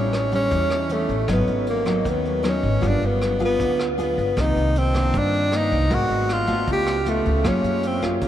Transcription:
Already playing: A1 A2 G3 B3 C#4
0.13 cross-stick, closed hi-hat
0.32 G3 B3 C#4, kick, closed hi-hat
0.51 E2 E3, kick, closed hi-hat
0.70 cross-stick, closed hi-hat
0.89 G3 A3 B3 C#4, closed hi-hat
1.09 A1, kick, closed hi-hat
1.28 G#1 G#2 F#3 B3 D#4, kick, cross-stick, closed hi-hat
1.32 B3
1.47 G#1, closed hi-hat
1.67 A#3, closed hi-hat
1.85 F#3 B3 D#4, kick, cross-stick, closed hi-hat
2.04 D#2 D#3, kick, closed hi-hat
2.09 B3
2.25 closed hi-hat
2.43 F#3 B3 D#4, cross-stick, closed hi-hat
2.48 C#4
2.63 G#1, kick, closed hi-hat
2.81 G1 G3 B3 F4 G#4, kick, closed hi-hat
2.87 D4
3.02 G1 B3, closed hi-hat
3.21 cross-stick, closed hi-hat
3.39 B3 F4 G#4, kick, closed hi-hat
3.45 B3
3.59 D2 D3, kick, closed hi-hat
3.79 cross-stick, closed hi-hat
3.98 B3 F4 G#4, closed hi-hat
4.02 B3
4.18 G1, kick, closed hi-hat
4.36 C2 C3 D#3 A#3 D#4, kick, cross-stick, closed hi-hat
4.56 C2, closed hi-hat
4.75 C4, closed hi-hat
4.94 D#3 A#3 D4, kick, cross-stick, closed hi-hat
5.13 G2, kick, closed hi-hat
5.18 D4
5.34 closed hi-hat
5.51 D#3 A#3, cross-stick, closed hi-hat
5.56 D#4
5.72 C2, kick, closed hi-hat
5.90 G#1 G#3 B3 F#4 A#4, kick, closed hi-hat
5.94 F#4
6.10 G#1, closed hi-hat
6.29 F4, cross-stick, closed hi-hat
6.47 A3 B3 F4, kick, closed hi-hat
6.67 C#2 C#3, kick, closed hi-hat
6.72 G4
6.86 cross-stick, closed hi-hat
7.05 A3 B3 F4, closed hi-hat
7.25 C#2, kick, closed hi-hat
7.44 F#2 F#3 A#3 C#4 F4 G#4, kick, cross-stick, closed hi-hat
7.64 F#2, closed hi-hat
7.83 C4, closed hi-hat
8.02 A#3 F4 G#4, kick, cross-stick, closed hi-hat
8.21 C#2 C#3, kick, closed hi-hat

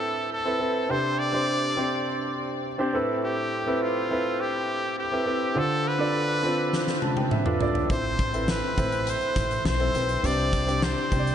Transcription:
Already playing: A2 C4 E4 A4 B4 C5
0.33 A4
0.45 C4 E4 A4 B4
0.59 C4 E4 A4 B4
0.89 C3 C4 D4 G4 C5
1.19 D5
1.32 C4 D4 G4 C5
1.77 C4 D4 G4 C5
2.78 C4 D4 G4 C5
2.93 A2 C4 E4 A4 B4
3.24 G4
3.66 C4 E4 A4 B4
3.82 F4
4.10 C4 E4 A4 B4
4.41 G4
4.99 G4
5.12 C4 E4 A4 B4
5.26 C4 E4 A4 B4
5.55 D3 D4 F4 A4 C5
5.88 B4
5.99 D4 F4 A4 D5
6.43 C4 D4 F4 A4
6.73 snare
6.87 snare
7.02 A5, high tom
7.17 G5, high tom
7.31 E5, mid tom
7.46 D4 F4 A4 B4, mid tom
7.60 D4 F4 A4 D5, floor tom
7.75 floor tom
7.89 A1 A2 C4 E4 C5, kick, closed hi-hat
8.19 kick, closed hi-hat
8.33 C4 E4 A4 B4, closed hi-hat
8.48 B4, snare
8.77 A1 C4 E4 A4 C5, kick, closed hi-hat
8.92 closed hi-hat
9.07 C5, closed hi-hat
9.21 closed hi-hat
9.36 A1, kick, snare, closed hi-hat
9.51 closed hi-hat
9.65 B1 C5, snare
9.79 C4 E4 A4 C5, closed hi-hat
9.94 B1 C4 E4 A4 B4, closed hi-hat
10.09 closed hi-hat
10.23 C2 C3 C4 D4 G4 C5 D5, closed hi-hat
10.53 kick, closed hi-hat
10.66 C4 D4 G4 C5, closed hi-hat
10.82 C5, snare
10.98 closed hi-hat
11.11 C2 C4 D4 G4 C5, kick, closed hi-hat
11.19 D5
11.27 closed hi-hat

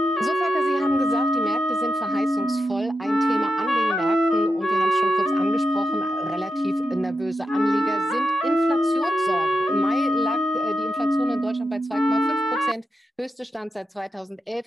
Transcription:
Already playing: D#5
0.16 F#4 C#5
0.48 F#4
0.80 C#4 D#5
1.43 D#4
2.07 C#4
2.39 B3
3.03 C#4 A4
3.35 D#4
3.67 C#5
3.91 F#5
3.98 E4 E5
4.30 D#5
4.62 F#4 C#5
4.93 F#4
5.25 C#4 D#5
5.88 D#4
6.52 C#4
6.83 B3
7.47 C#4 A4
7.79 D#4
8.11 C#5
8.41 E4 E5
8.73 D#5
9.03 F#4 C#5
9.38 F#4
9.68 C#4 D#5
10.33 D#4
10.96 C#4
11.28 B3
11.91 C#4 A4
12.23 D#4
12.56 C#5

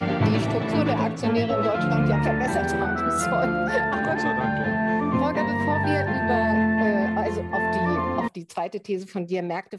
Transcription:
Already playing: F3 F5
0.07 G1 A#3 D4 G4 D5
0.20 A1 A2 E3 A3 D4 E4 E5
0.33 A1 A3 D4 E4 D5
0.46 A1 A3 D4 A4
0.59 A1 A3 D4 E4 D5
0.71 A1 A3 D4 E4
0.85 A1 A3 D4 E4 D5
0.97 A1 A3 C#4 C#5
1.23 A1 A3 A#3 A4
1.36 A1 E4 E5
1.49 A1 E3 A3 C#4 C#5 E5
1.61 A1 E4 E5
1.74 D2 D3 F3 A3 F4 D5 F5
1.98 A3 F4 D5
2.11 A#3 A#5
2.23 A3 F4 D5 A5
2.47 E1 E2 G3 E4 C#5 G5
2.71 G3 E4 C#5
2.84 F#3 F#5
2.95 E3 G3 E4 C#5 E5
3.20 D2 F3 A3 F4 D5 F5
3.44 A3 F4 D5
3.68 A3 F4 D5 A5
3.92 D2 G3 A3 F4 D5 G5
4.15 A3 F4 D5 A5
4.40 G3 A3 F4 D5 G5
4.64 F1 F2 A3 F4 C5 A5
4.87 A3 F4 C5
5.00 D4 D6
5.12 A3 C4 F4 C5 C6
5.34 G1 G2 G3 A#3 E4 A#4 A#5
5.59 G3 E4 A#4
5.72 A3 A5
5.82 G3 E4 A#4 G5
6.05 F1 F2 A3 F4 C5 A5
6.31 A3 F4 C5
6.54 A3 F4 C5
6.78 F1 F2 A3 F4 C5
7.01 A3 F4 C5
7.25 A3 F4 C5
7.48 F1 F2 A3 F4 C5 A5
7.86 D4 D6
7.97 C4 C6
8.20 A#1 A#2 A#3 D5 A#5

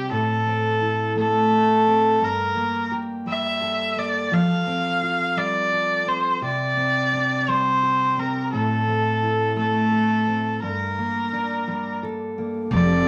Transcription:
Already playing: C3 G3 C4 D4 G4
0.11 A2 A4
0.46 C4
0.81 E4
1.16 A3 A4
1.86 C4
2.21 G2 A#4
2.55 A#3
2.91 G4
3.26 G3 E5
3.61 A4
3.96 A#3 D5
4.31 F3 A4 F5
4.67 C4
5.02 F4
5.36 G3 D5
5.72 A4
6.07 C4 C5
6.41 C3 G4 D5
6.77 C4
7.13 D4
7.48 G3 C5
7.83 G4
8.17 C4 A#4
8.53 A2 A4
8.87 C4
9.22 E4
9.56 A3 A4
9.92 A4
10.27 C4
10.62 G2 A#4
10.98 A#3
11.33 D4
11.67 G3
12.03 A4
12.38 A#3
12.71 F1 F3 C4 G4 A4 D5
12.90 C4

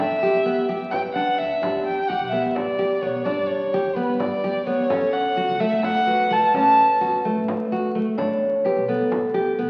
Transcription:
Already playing: A4 E5
0.00 E2 D4, frame drum
0.23 G4
0.35 E2
0.45 B3, frame drum
0.69 E3 G4
0.91 B4 G5, frame drum
1.05 E2
1.13 D4 F#5
1.38 D2 E5
1.62 E2 D4 G4, frame drum
1.75 E2
1.86 G5
2.08 E2 G4 F#5
2.21 B1
2.26 E5 F#5
2.32 B3
2.44 E2 E5
2.55 D5, frame drum
2.79 G4
3.01 B1 B3 C#5
3.24 E2 D4 D5, frame drum
3.38 G2
3.46 C#5, frame drum
3.74 E2 G4
3.85 D2
3.95 B3 B4
4.09 G2
4.19 D5, frame drum
4.44 D2 G4
4.66 B3 C#5
4.90 E2 C#4 A4, frame drum
5.02 E2
5.13 F#5, frame drum
5.37 E2 F#4
5.49 C#2
5.60 A3 E5
5.72 E2
5.83 F#5, frame drum
6.07 F#4 B4
6.31 C#2 A3 A5
6.54 E2 C#4, frame drum
6.59 A5
6.65 A2
7.01 E2 F#4
7.12 E2
7.25 A3
7.36 A2
7.48 frame drum
7.71 E2 F#4
7.95 A3
8.17 E2 D4 C#5, frame drum
8.30 E2
8.41 frame drum
8.64 E2 G4 B4
8.76 B1
8.88 B3 A4
9.00 E2
9.12 frame drum
9.34 G4
9.59 B1 B3

